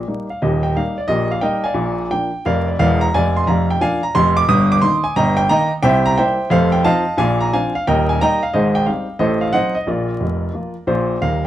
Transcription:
grand piano
0.07 G3 A#3 D#4
0.30 F5
0.42 D#1 D#2 G4 A#4 D#5
0.63 G5
0.77 G3 A#3 D#4 F5
0.98 D5
1.08 A#1 A#2 G4 A#4 D#5
1.31 F5
1.41 G3 A#3 D#4 A#4 D#5 G5
1.64 D5 F5 G#5
1.74 A#1 A#2
2.11 F3 A#3 D4 G5
2.45 F1 F2 A#4 D5 F5
2.68 D5
2.79 E1 E2 A#4 D5 F5
3.01 A#5
3.14 F1 F2 D5 F5 G#5
3.36 C6
3.47 F1 F2 D5 F5 A#5
3.70 G5
3.81 F3 A#3 D4 D5 F5 G#5
4.03 A#5
4.15 F1 F2 C6
4.37 D6
4.48 G1 G2 D#6
4.72 D6
4.81 D#3 A#3 D#4 C6
5.04 G#5
5.16 G1 G2 D#5 G5 A#5
5.37 G5
5.49 D#3 A#3 D#4 D#5 G5 A#5
5.83 C2 C3 C5 E5 G5
6.06 A#5
6.18 G3 A#3 E4 C5 E5 G5
6.50 F1 F2 A4 C5 F5
6.72 G5
6.85 F3 C4 D#4 D#5 F5 A5
7.17 A#1 A#2 D5 F5 G#5
7.41 A#5
7.53 F3 C4 D4 D5 F5 G#5
7.75 F5
7.87 D#1 D#2 A#4 D#5 G5
8.09 G#5
8.21 G3 A#3 D#4 D#5 G5 A#5
8.43 F5
8.53 G#1 G#2 G#4 C5 D#5
8.75 G5
8.86 G3 C4 D#4 F5
9.19 A1 A2 A4 C5 D#5
9.41 F5
9.53 F#3 C4 D#4 C5 D#5 F#5
9.75 D#5
9.87 A#1 A#2 F4 A#4 D5
10.20 F1 F2
10.54 F3 A#3 F4
10.87 A#1 A#2 F4 C5
11.21 D#1 D#2 A#4 F5

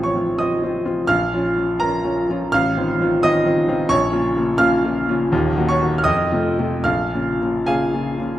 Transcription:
grand piano
Already playing: A1 F3 C4 F4
0.03 C#5 C#6
0.15 F3 C4 F4
0.38 F3 C4 F4 D#5 D#6
0.63 F3 C4 F4
0.85 F3 C4 F4
1.07 A#1 F5 F6
1.34 F3 C#4 F4
1.56 F3 C#4 F4
1.80 F3 C#4 F4 A#4 A#5
2.04 F3 C#4 F4
2.29 F3 C#4 F4
2.52 A1 F5 F6
2.77 D#3 C4 F4
3.00 D#3 C4 F4
3.23 D#3 C4 F4 D#5 D#6
3.46 D#3 C4 F4
3.68 D#3 C4 F4
3.89 A#1 C#5 C#6
4.11 C#3 A#3 F4
4.37 C#3 A#3 F4
4.58 C#3 A#3 F4 F5 F6
4.84 C#3 A#3 F4
5.08 C#3 A#3 F4
5.32 D#1 D#2
5.57 D#3 A#3 F#4
5.69 C#5 C#6
5.82 D#3 A#3 F#4
5.98 F6
6.04 F2 D#5 D#6
6.32 C3 A3 F4
6.59 C3 A3 F4
6.84 A#1 F5 F6
7.13 C#3 A#3 F4
7.41 C#3 A#3 F4
7.66 C#3 A#3 F4 G#4 F5 G#5
7.93 C#3 A#3 F4
8.18 C#3 A#3 F4

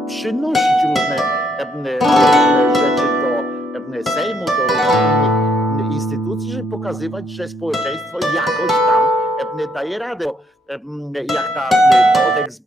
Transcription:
guzheng
Already playing: A3 B3 D4 E4 F#4 A4 B4 D5 E5
0.55 F#5
0.96 E5
1.18 D5
2.01 B3 D4
2.08 E4 F#4
2.16 A4
2.20 B4 D5
2.27 E5
2.32 F#5
2.75 E5
2.97 D5
4.06 E5
4.47 D5
4.69 B4 B5
4.74 F#5 A5
4.82 D5 E5
4.89 A4 B4
4.93 A2
7.74 E5
8.22 D5
8.47 B4
8.69 A4
11.29 E5
11.71 F#5
11.92 E5
12.15 D5

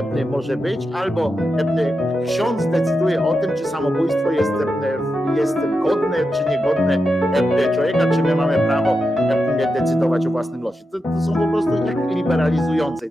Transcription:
grand piano
Already playing: A2 C5
0.11 B2 B4
0.44 D3
0.60 C3
0.75 B2
1.08 A2
1.23 G2
1.38 E3 B3 B4
1.53 D#5
1.67 E5
1.84 C#5
1.98 B2 B3 D#5
2.14 B4
2.28 C#5
2.42 A4
2.58 E3 B3 B4
2.73 C#5
2.87 D#5
3.03 E5
3.18 D#3 D#5
3.33 C#5
3.48 B4
3.64 A4
3.79 C#3 C#4 G#4
3.95 B4
4.09 C#5
4.24 A4
4.38 G#2 D#4 C5
4.53 G#4
4.67 A4
4.98 C#3 C#4 G#4
5.14 F#4
5.27 E4
5.42 D#4
5.56 C#4 E4
5.72 F#4
5.86 G#4
6.02 A4
6.16 C#3 C#4 B4
6.32 D#5
6.47 E5
6.63 C#5
6.76 F#2 C#4 D#5
7.06 C#5
7.21 A4
7.36 B2 B3 B4
7.51 C#5
7.64 D#5
7.94 E3 B3 C#5
8.10 A4
8.25 B4
8.41 D#5
8.55 A2 C#4 C#5
8.71 E5
8.85 F#5
9.01 D#5
9.17 B2 B3 E5
9.33 C#5
9.48 D#5
9.64 F#5
9.78 E3 B3 E4 E5
11.04 E2 B3
11.35 E4 G#4 G#5
11.66 B2 D#4
11.81 B3
11.95 C#4 F#4 B4 A5
12.26 E2 B3
12.57 E4 B4 G#5

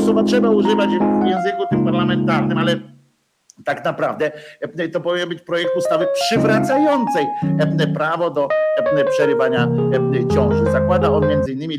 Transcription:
tine electric piano
Already playing: G#3 C4 D#4 F4
0.65 A#5
1.00 G#3 C4 D#4 F4 G#5
1.21 F#5
1.37 F5
1.71 C#3 G#3 A#3 D#4 F4
5.65 C5
5.85 D#5
6.01 C#5
6.21 F5
6.35 C#3 G#3 C4 C#4 D#4 F4 D#5
6.56 F5
6.72 G#5
6.92 A#5
7.07 G#5
7.42 D#3 F#3 C#4
8.50 D#5
8.86 C#5
9.07 C5
9.22 A#4
9.57 C3 E3 A#3
9.78 G#4
9.94 G4
10.29 F2 D#3 G#3 G#4
10.51 A#4
10.66 C5
11.01 G#4
11.22 C5

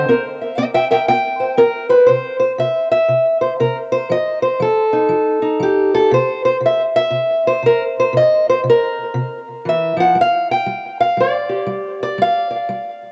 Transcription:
steel-string acoustic guitar
Already playing: C5
0.09 C4 A#4
0.41 E5
0.58 C4 E5 G5
0.74 E5 G5
0.91 A#4 E5 G5
1.08 C4 G5
1.40 C5
1.57 C4 A#4
1.89 B4 C5
2.07 C3 C5
2.40 C5
2.58 C3 E5
2.92 E5
3.08 C3
3.41 C5
3.60 C3 A#4
3.92 C5
4.10 F3 D#5
4.42 C5
4.60 F3 A4
4.93 D#4
5.09 F3
5.42 D#4
5.60 F3 G4
5.95 A4
6.11 C3 C5
6.45 C5
6.60 C3
6.66 E5
6.96 E5
7.10 C3
7.47 C5
7.63 C3 A#4
8.00 C5
8.13 C3
8.17 D#5
8.50 C5
8.64 C3
8.70 A#4
9.14 C3
9.65 E3 E5
9.97 F3 F#5
10.15 G3
10.21 F5
10.51 G5
10.66 G3
11.00 F5
11.17 G3 D5
11.49 G4
11.66 G3
12.03 D5
12.18 G3 F5
12.50 D5
12.69 G3

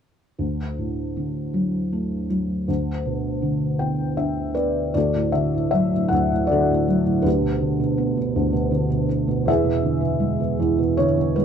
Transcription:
felt piano
0.39 D2
0.78 A2
1.17 D3
1.54 F#3
1.93 A3
2.30 F#3
2.68 D2
3.06 B2
3.42 D3
3.79 B3 G5
4.17 D4 E5
4.54 B3 B4 D5
4.94 D2 F#4 A4 D5
5.14 A2
5.32 D3 E5
5.54 A2
5.71 F#3 E5
5.93 A2
6.08 D2 F#5
6.32 A2
6.47 D3 D5
6.51 F#4 A4
6.70 A2
6.88 F#3
7.05 A2
7.22 D2 B4
7.26 D4 G4
7.42 B2
7.60 D3
7.80 B2
7.98 B3
8.17 B2
8.36 D2
8.53 B2
8.71 D3
8.90 B2
9.09 B3
9.28 B2
9.45 E2 E5
9.50 G#4 B4
9.64 B2
9.83 D3
10.01 B2
10.20 G#3
10.40 B2
10.60 E2
10.79 B2
10.97 D3 C#5
11.17 B2
11.36 G#3 B4

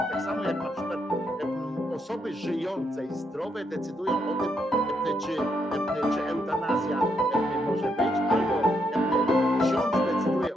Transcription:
honky-tonk piano
Already playing: F#6
0.00 F#5
0.13 G2 E5 E6
0.29 D5 D6
0.45 E3 G3 C4 E5 E6
0.60 C5 C6
0.77 G2 D5 D6
1.10 F3 G3 B3 A4 A5
1.27 B4 B5
1.42 C3 C5 C6
1.76 E3 G3 C4
2.09 G2
2.43 E3 G3 C4
2.76 C3
3.09 E3 G3 C4
3.42 G2
3.75 E3 G3 C4
4.07 G1 G2 B4 B5
4.39 D3 G3 D4 D5 D6
4.57 C5 C6
4.72 D2 D3 B4 B5
5.06 D3 G3 D4
5.23 C5 C6
5.38 G1 G2 D5 D6
5.71 D3 G3 D4 D5 D6
5.88 E5 E6
6.02 D2 D3 D5 D6
6.35 D3 G3 D4
6.52 A4 A5
6.68 G1 G2 B4 B5
7.01 F3 G3 D4 A4 A5
7.18 B4 B5
7.34 D2 D3 A4 A5
7.67 F3 G3 D4
7.82 G4 G5
7.99 G1 G2 F4 F5
8.30 D1 D2 A4 A5
8.48 G4 G5
8.63 F3 G3 D4 A4 A5
8.95 G1 G2
9.12 B4 B5
9.28 C2 C3 C5 C6
9.60 E3 G3 C4 E5 E6
9.77 D5 D6
9.93 G1 G2 C5 C6
10.25 E3 G3 C4
10.43 D5 D6

